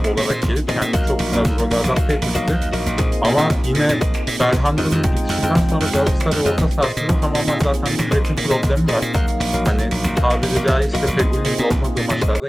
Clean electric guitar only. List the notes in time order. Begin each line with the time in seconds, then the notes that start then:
Already playing: G#4 A#4 C5 D#5
0.30 G#4 A#4 C5 D#5
0.68 G#4 A#4 C5 D#5
0.93 F#4 A#4 D#5 F5
1.96 F#4 A#4 D#5 F5
2.35 F#4 A#4 D#5 F5
2.72 F#4 A#4 D#5 F5
2.98 G#4 A#4 C5 D#5
4.01 G#4 A#4 C5 D#5
4.40 G#4 A#4 C5 D#5
4.78 F4 G#4 C5 D#5
6.06 F4 G#4 C5 D#5
6.45 F4 G#4 C5 D#5
6.83 G#4 A#4 C5 D#5
8.11 G#4 A#4 C5 D#5
8.50 G#4 A#4 C5 D#5
8.88 G#4 A#4 C5 D#5
9.14 F#4 A#4 D#5 F5
10.17 F#4 A#4 D#5 F5
10.55 F#4 A#4 D#5 F5
10.93 F#4 A#4 D#5 F5
11.19 G#4 A#4 C5 D#5
12.21 G#4 A#4 C5 D#5